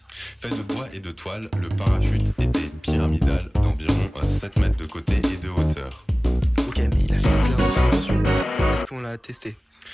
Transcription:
0.51 snare medium
0.69 snare medium
1.53 floor tom medium
1.71 floor tom medium
1.87 2.31 G#1 loud
1.87 kick loud
1.87 closed hi-hat medium
2.05 snare soft
2.20 closed hi-hat medium
2.38 2.52 B1 medium
2.38 closed hi-hat soft
2.54 snare medium
2.54 closed hi-hat medium
2.72 2.79 D#2 soft
2.88 3.16 D#2 medium
2.88 closed hi-hat medium
3.21 3.37 C#2 medium
3.21 kick medium
3.21 closed hi-hat medium
3.40 closed hi-hat soft
3.55 3.71 G#2 medium
3.55 kick loud
3.55 closed hi-hat medium
3.89 4.04 G#1 loud
3.89 snare loud
3.89 closed hi-hat medium
4.22 4.38 G1 loud
4.22 snare soft
4.22 closed hi-hat medium
4.56 4.72 G#1 loud
4.56 kick loud
4.56 closed hi-hat medium
4.89 closed hi-hat medium
5.08 5.21 B1 medium
5.08 kick medium
5.08 snare soft
5.08 closed hi-hat soft
5.23 snare loud
5.23 closed hi-hat medium
5.42 5.48 D#2 soft
5.57 5.72 D#2 loud
5.57 snare soft
5.57 closed hi-hat medium
5.91 closed hi-hat medium
6.09 6.15 B1 soft
6.09 kick medium
6.09 closed hi-hat soft
6.24 6.40 B1 medium
6.24 snare soft
6.24 closed hi-hat medium
6.42 kick medium
6.58 snare loud
6.58 closed hi-hat medium
6.76 6.89 C#2 medium
6.92 7.07 F#1 medium
6.92 kick medium
6.92 closed hi-hat medium
7.10 7.23 G1 medium
7.24 7.69 G#1 loud
7.24 7.42 G#2 medium
7.24 7.42 D#3 medium
7.24 7.45 B3 medium
7.24 7.43 F#4 medium
7.24 7.42 A#4 medium
7.24 7.42 C#5 medium
7.24 kick loud
7.24 closed hi-hat loud
7.24 crash loud
7.24 muted conga soft
7.24 low conga medium
7.43 muted overdriven electric guitar stroke soft
7.43 snare soft
7.58 7.75 B3 medium
7.58 7.73 C#4 medium
7.58 7.75 C#4 medium
7.58 7.73 F#4 medium
7.58 7.75 F#4 medium
7.58 7.73 A#4 medium
7.58 7.75 A#4 loud
7.58 7.73 C#5 loud
7.58 muted overdriven electric guitar stroke soft
7.58 closed hi-hat medium
7.58 muted conga soft
7.58 high conga medium
7.76 7.90 B1 medium
7.76 7.86 B3 medium
7.76 7.90 B3 medium
7.76 7.86 D#4 medium
7.76 7.86 F#4 medium
7.76 7.91 F#4 medium
7.76 7.83 F#4 soft
7.76 7.91 A#4 medium
7.76 7.83 A#4 soft
7.76 7.86 B4 medium
7.76 7.91 C#5 medium
7.76 kick loud
7.76 closed hi-hat soft
7.92 8.00 G#1 soft
7.92 8.00 F#4 soft
7.92 8.00 A#4 soft
7.92 muted overdriven electric guitar stroke soft
7.92 snare loud
7.92 closed hi-hat medium
7.92 muted conga soft
7.92 high conga medium
8.09 8.39 G#1 medium
8.09 8.25 G#2 medium
8.09 8.25 D#3 medium
8.09 muted overdriven electric guitar stroke medium
8.09 high conga medium
8.25 8.42 B3 medium
8.25 8.37 C#4 medium
8.25 8.42 C#4 medium
8.25 8.36 F#4 medium
8.25 8.42 F#4 medium
8.25 8.36 A#4 medium
8.25 8.42 A#4 medium
8.25 8.43 A#4 medium
8.25 8.37 C#5 medium
8.25 8.42 C#5 medium
8.25 closed hi-hat medium
8.25 low conga medium
8.43 8.57 B3 medium
8.43 8.58 F#4 medium
8.43 8.58 A#4 medium
8.43 8.57 D#5 medium
8.58 8.76 G#2 medium
8.58 8.76 D#3 medium
8.58 8.79 B3 medium
8.58 8.70 B3 medium
8.58 8.70 D#4 medium
8.58 8.79 F#4 medium
8.58 8.70 F#4 medium
8.58 8.80 A#4 medium
8.58 8.70 B4 medium
8.58 8.80 C#5 medium
8.58 kick medium
8.58 closed hi-hat medium
8.58 muted conga soft

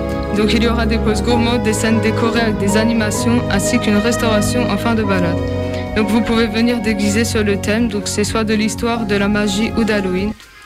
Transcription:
0.00 0.26 C#2 medium
0.00 1.29 G#2 medium
0.00 1.25 C#3 medium
0.00 0.81 E3 medium
0.00 1.05 E3 loud
0.00 0.81 G#3 medium
0.00 0.37 C#4 medium
0.00 0.81 C#4 medium
0.00 1.27 C#4 soft
0.00 0.37 E4 medium
0.00 1.29 E4 medium
0.00 0.38 G#4 medium
0.00 0.81 G#4 medium
0.00 0.83 G#4 medium
0.00 1.07 G#4 medium
0.00 1.24 G#4 soft
0.00 0.39 C#5 medium
0.00 1.03 E5 loud
0.00 1.08 F#5 medium
0.00 1.30 G#5 loud
0.37 1.18 C#2 medium
0.37 1.19 C#2 medium
0.37 0.79 C#4 medium
0.37 0.79 E4 medium
0.37 0.86 G#4 medium
0.37 0.79 G#4 medium
0.82 1.30 E3 medium
0.82 1.29 G#3 medium
0.82 1.29 C#4 medium
0.82 1.25 E4 medium
0.82 1.28 G#4 medium
0.82 1.25 G#4 medium
0.82 1.30 A#4 medium
1.06 1.31 F#3 medium
1.06 1.29 A#4 medium
1.06 1.29 F#5 medium
1.12 4.99 G#2 medium
1.16 5.01 B3 medium
1.21 5.04 D#4 medium
1.25 5.06 G#4 medium
1.25 2.68 B4 medium
1.29 2.12 G#1 medium
1.29 1.74 G#2 medium
1.29 2.12 G#2 medium
1.29 2.67 G#3 loud
1.29 2.70 B4 loud
1.29 1.75 B4 medium
1.29 2.65 G#5 loud
1.76 2.68 D#3 medium
1.76 2.68 G#3 medium
1.76 2.67 B3 medium
1.76 2.18 D#4 medium
1.76 2.67 G#4 medium
1.76 2.19 G#4 medium
1.76 2.24 C#5 medium
2.22 3.05 G#1 medium
2.22 3.04 G#2 loud
2.22 2.65 B3 medium
2.22 2.65 D#4 medium
2.22 2.65 G#4 medium
2.22 4.76 D#5 medium
2.68 3.61 D#3 medium
2.68 3.61 G#3 medium
2.68 3.60 B3 medium
2.68 3.11 D#4 medium
2.68 3.11 G#4 medium
2.68 3.60 G#4 medium
2.68 3.16 A#4 loud
2.68 3.15 C#5 loud
2.68 3.16 C#5 medium
2.68 3.12 A#5 loud
3.14 3.99 G#1 medium
3.14 3.60 D#2 medium
3.14 3.98 G#2 medium
3.14 4.85 B3 loud
3.14 5.02 D#5 loud
3.14 5.05 D#5 loud
3.14 5.00 B5 loud
3.61 4.54 B3 medium
3.61 4.04 D#4 medium
3.61 4.05 G#4 medium
3.61 4.54 G#4 medium
3.65 4.56 D#3 medium
3.65 4.56 G#3 medium
4.07 4.93 G#1 medium
4.07 4.93 G#2 medium
4.07 4.51 B3 soft
4.07 4.52 D#4 medium
4.07 4.52 G#4 medium
4.55 5.05 G#3 medium
4.55 5.03 B3 medium
4.55 5.00 D#4 medium
4.55 5.03 G#4 medium
4.55 5.00 G#4 medium
4.59 5.05 D#3 medium
4.86 8.76 F#2 medium
4.90 8.80 C#4 soft
4.94 8.84 F#4 soft
4.99 5.50 F#2 medium
4.99 5.98 B3 medium
4.99 8.89 C#5 soft
5.03 5.90 F#1 medium
5.03 5.89 F#2 medium
5.03 5.53 F#3 medium
5.03 5.51 C#4 medium
5.03 5.53 C#4 medium
5.03 5.51 A#4 medium
5.03 5.99 D#5 medium
5.03 6.00 D#5 loud
5.03 8.40 F#5 medium
5.03 5.97 B5 loud
5.51 6.49 F#3 medium
5.51 6.48 C#4 medium
5.51 6.49 C#4 medium
5.51 5.96 F#4 soft
5.51 6.47 A#4 medium
5.51 5.97 C#5 soft
5.99 6.87 F#1 medium
5.99 6.87 F#2 medium
5.99 8.45 A#3 medium
5.99 6.45 C#4 medium
5.99 6.45 F#4 soft
5.99 6.45 C#5 medium
5.99 8.45 C#5 medium
5.99 8.41 A#5 medium
6.48 7.46 F#3 soft
6.48 7.45 C#4 medium
6.48 7.46 C#4 medium
6.48 6.93 F#4 soft
6.48 7.45 A#4 medium
6.48 6.94 C#5 medium
6.98 7.85 F#1 medium
6.98 7.45 C#2 soft
6.98 7.84 F#2 medium
7.46 8.44 F#3 soft
7.46 8.42 C#4 soft
7.46 8.44 C#4 medium
7.46 7.92 F#4 soft
7.46 8.43 A#4 soft
7.46 7.91 C#5 soft
7.95 8.82 F#1 medium
7.95 8.82 F#2 medium
7.95 8.40 C#4 soft
7.95 8.40 F#4 soft
7.95 8.41 C#5 soft
8.44 8.93 F#3 soft
8.44 8.92 C#4 soft
8.44 8.93 C#4 medium
8.44 8.89 F#4 soft
8.44 8.93 A#4 medium
8.44 8.89 C#5 soft
8.76 10.32 F2 soft
8.81 10.32 C#4 soft
8.85 10.32 G#4 soft
8.90 9.40 F2 medium
8.90 10.32 G#4 medium
8.90 10.32 C#5 soft
8.90 9.86 G#5 medium
8.94 9.79 F1 medium
8.94 9.79 F2 medium
8.94 10.32 F3 medium
8.94 10.32 G#4 medium
8.94 10.32 F5 medium
9.42 10.32 G#3 soft
9.42 10.32 C#4 soft
9.42 10.32 C#4 medium
9.42 10.32 G#4 soft
9.42 9.87 G#4 soft
9.42 9.87 C#5 soft
9.91 10.32 F1 medium
9.91 10.32 F2 medium
9.91 10.32 C#4 soft
9.91 10.32 G#4 soft
9.91 10.32 C#5 soft
9.91 10.32 G#5 medium

